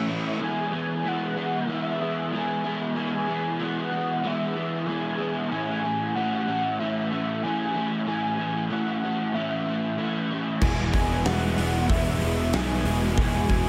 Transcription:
Already playing: A2 E3 A3 A4 C#5 E5
0.07 A3 C#4 E4
0.40 E3 G#3 B3 E4 G#5
0.71 G#3 B3 E4
1.05 E3 G#3 B3 E4 F#5
1.36 G#3 B3 E4
1.67 E3 G#3 B3 E4 E5
2.01 G#3 B3 E4
2.31 E3 G#3 B3 E4 G#5
2.64 G#3 B3 E4
2.95 E3 G#3 B3 E4 G#5
3.28 G#3 B3 E4
3.59 E3 G#3 B3 E4
3.63 F#5
3.91 G#3 B3 E4
4.23 E3 G#3 B3 E4 E5
4.56 G#3 B3 E4
4.86 E3 G#3 B3 E4 G#5
5.18 G#3 B3 E4
5.51 A2 E3 A3 C#4 E4 G#5
5.83 A3 C#4 E4
6.15 E3 A3 C#4 E4 F#5
6.47 A3 C#4 E4
6.79 A2 E3 A3 C#4 E4 E5
7.11 A3 C#4 E4
7.43 E3 A3 C#4 E4 G#5
7.74 A3 C#4 E4
8.06 A2 E3 A3 C#4 E4 G#5
8.38 A3 C#4 E4
8.70 E3 A3 C#4 E4 F#5
9.03 A3 C#4 E4
9.33 A2 E3 A3 C#4 E4 E5
9.66 A3 C#4 E4
9.97 E3 A3 C#4 E4
10.30 A3 C#4 E4
10.60 E1 E2 B2 E3 G#3 B3 E4 E5 G#5, kick, crash
10.65 G#3 F#4 B4
10.93 E1 E3 G#3 B3 E4, kick, open hi-hat
11.25 E1 E3 G#3 B3 E4 F#5, snare, open hi-hat
11.56 E1 B2 E3 G#3 B3 E4, open hi-hat
11.60 E2
11.88 E1 E2 B2 E3 G#3 B3 E4 E5, kick, open hi-hat
12.21 E1 E3 G#3 B3 E4, open hi-hat
12.53 B1 E2 B2 E3 G#3 B3 E4 G#5, snare, open hi-hat
12.85 E1 E3 G#3 B3 E4, open hi-hat
13.14 E1 E2 G#5, kick
13.18 E2 B2 E3 G#3 B3 E4, open hi-hat
13.49 E3 G#3 B3 E4, kick, open hi-hat

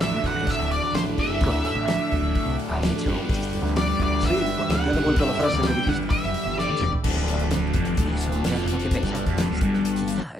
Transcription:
Already playing: A1 D2 A2 D3 A3 D4 F#4 D5
0.00 E5, snare, open hi-hat
0.24 A1 F#5, kick, snare, open hi-hat, low conga
0.36 high conga
0.47 E5, kick, open hi-hat
0.58 D1, snare
0.71 D5, open hi-hat
0.83 high conga
0.94 A1 C5, snare, open hi-hat
1.06 high conga
1.18 A2 D3 E5, kick, open hi-hat, low conga
1.23 D2
1.29 F#1
1.41 D2 A2, kick, open hi-hat
1.45 D3
1.65 open hi-hat, low conga
1.75 A1
1.88 snare, open hi-hat
2.12 D1, kick, open hi-hat, low conga
2.24 high conga
2.35 kick, open hi-hat
2.45 C2
2.59 open hi-hat
2.69 D1, high conga
2.83 snare, open hi-hat
2.94 high conga
3.05 G1 G2 D3 G3 B4, kick, open hi-hat, low conga
3.11 G3
3.29 G1, kick, open hi-hat
3.52 open hi-hat, low conga
3.62 D2, snare
3.76 D5, snare, open hi-hat
3.99 D2, kick, open hi-hat, low conga
4.03 D5
4.12 high conga
4.23 E5, kick, open hi-hat
4.34 G1, snare
4.46 open hi-hat
4.58 high conga
4.69 D2 G2 D3 F#5, snare, open hi-hat
4.74 G3
4.93 G2 D3 E4, kick, open hi-hat, low conga
4.97 G3
5.05 B1
5.16 G2 E5, kick, open hi-hat
5.39 open hi-hat, low conga
5.44 D5
5.50 D2, snare, high conga
5.63 G5, snare, open hi-hat
5.86 G1 F#5, kick, snare, open hi-hat, low conga
5.98 high conga
6.09 E5, kick, open hi-hat, high conga
6.23 F#1, snare
6.33 open hi-hat, low conga
6.44 G1, high conga
6.58 G2 D3 G3 D5, snare
6.68 high tom, high conga
6.79 E1, mid tom, low conga
6.93 floor tom
7.03 D1 D2 A3 D4 F#4 A4, kick, crash
7.28 closed hi-hat
7.38 closed hi-hat, high conga
7.51 snare, closed hi-hat, low conga
7.74 F1 F2, kick, closed hi-hat, low conga
7.85 closed hi-hat, high conga
7.97 D1 D2, kick, closed hi-hat
8.21 closed hi-hat, high conga
8.32 closed hi-hat
8.44 F1 F2, snare, closed hi-hat
8.56 snare, closed hi-hat, high conga
8.66 closed hi-hat, high conga, low conga
8.80 closed hi-hat
8.91 kick, closed hi-hat
9.03 G1 G2, kick, closed hi-hat
9.15 closed hi-hat
9.25 F1 F2, kick, closed hi-hat, high conga
9.38 snare, closed hi-hat, low conga
9.50 D1 D2
9.61 G1 G2, kick, closed hi-hat, low conga
9.73 snare, high conga
9.85 closed hi-hat
9.96 closed hi-hat
10.08 closed hi-hat, high conga

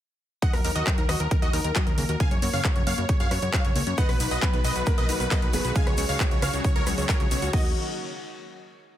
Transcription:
0.42 D#3 D#5 F#5, kick, closed hi-hat
0.53 D#2 F#3 A#4, cross-stick, open hi-hat
0.64 D#2 D#4 A#4, open hi-hat
0.75 D#2 F#4 A#4 D#5, closed hi-hat
0.87 F#3 A#4, kick, clap, closed hi-hat
0.98 D#2 D#3 A#4, closed hi-hat
1.09 D#2 F#4 D#5, cross-stick, open hi-hat
1.20 D#2 F#4 A#4, closed hi-hat
1.31 D#3 A#4, kick, closed hi-hat
1.42 D#2 F#3 F#4 D#5, closed hi-hat
1.53 D#2 D#4 A#4, open hi-hat
1.64 D#2 A#4, closed hi-hat
1.76 F#3 F#4 D#5, kick, clap, closed hi-hat
1.87 D#2 D#3 A#4, closed hi-hat
1.98 C#2 A#3 A#4, open hi-hat
2.09 D#2 F#4 A#4, closed hi-hat
2.20 C#3 F5 G#5, kick, closed hi-hat
2.31 F#2 F#3 C#5, closed hi-hat
2.42 F#2 A#3 C#5, open hi-hat
2.53 F#2 C#3 C#5 F5, open hi-hat
2.65 F#3 C#5, kick, clap, closed hi-hat
2.76 F#2 C#3 C#5, closed hi-hat
2.87 F#2 A#3 C#5 F5, open hi-hat
2.98 F#2 A#3 C#5, closed hi-hat
3.09 C#3 C#5, kick, closed hi-hat
3.20 F#2 F#3 C#5 F5, closed hi-hat
3.31 F#2 F#3 C#5, cross-stick, open hi-hat
3.42 F#2 C#3 C#5, closed hi-hat
3.53 F#3 C#5 F5, kick, clap, closed hi-hat
3.65 F#2 C#3 C#5, closed hi-hat
3.76 C#2 A#3 C#5, open hi-hat
3.87 F#2 C#4 C#5, closed hi-hat
3.98 D#3 F#3 B3 F#4 B4 D#5 F#5, kick, closed hi-hat, shaker
4.09 B1 F#3 B4, cross-stick, open hi-hat
4.20 B1 D#4 B4, open hi-hat, shaker
4.31 B1 D#3 F#3 B3 F#4 B4 D#5, closed hi-hat, shaker
4.42 F#3 B3 B4, kick, clap, closed hi-hat, shaker
4.53 B1 D#3 F#3 B3 F#4 B4, closed hi-hat
4.64 B1 B4 D#5, open hi-hat, shaker
4.76 B1 D#3 F#3 B3 F#4 B4, closed hi-hat, shaker
4.86 D#3 A#3 A#4 B4, kick, closed hi-hat, shaker
4.98 B1 F#3 B4 D#5, closed hi-hat
5.09 B1 D#3 F#3 B3 D#4 F#4 B4, open hi-hat, shaker
5.20 B1 B4, closed hi-hat, shaker
5.31 D#3 F#3 B3 F#4 B4 D#5, kick, clap, closed hi-hat, shaker
5.42 B1 D#3 B4, closed hi-hat
5.53 F#1 D#3 F#3 G#3 B3 F#4 G#4 B4, open hi-hat, shaker
5.64 B1 F#4 B4, closed hi-hat, shaker
5.75 C#3 F#3 G#3 F#4 F5 G#5, kick, closed hi-hat, shaker
5.87 C#2 F#3 C#5, cross-stick, closed hi-hat
5.97 C#2 C#4 C#5, open hi-hat, shaker
6.09 C#2 C#3 F#3 G#3 F#4 C#5 F5, open hi-hat, shaker
6.20 F#3 C#5, kick, clap, closed hi-hat, shaker
6.31 C#2 C#3 F#3 G#3 F#4 C#5, closed hi-hat
6.42 C#2 C#4 C#5 F5, cross-stick, open hi-hat, shaker
6.53 C#2 C#3 F#3 G#3 C#4 F#4 C#5, closed hi-hat, shaker
6.64 C#3 C#5, kick, closed hi-hat, shaker
6.76 C#2 F#3 A#4 C#5, closed hi-hat
6.87 C#2 C#3 F#3 G#3 F#4 C#5, cross-stick, open hi-hat, shaker
6.98 C#2 C#3 C#5, closed hi-hat, shaker
7.09 C#3 F#3 G#3 F#4 A#4 C#5, kick, clap, closed hi-hat, shaker
7.20 C#2 C#3 C#5, closed hi-hat
7.31 B1 C#3 F#3 G#3 C#4 F#4 C#5, open hi-hat, shaker
7.42 C#2 F#4 C#5, closed hi-hat, shaker
7.53 D#3 F#3 A#3 F#4 D#5, kick, crash

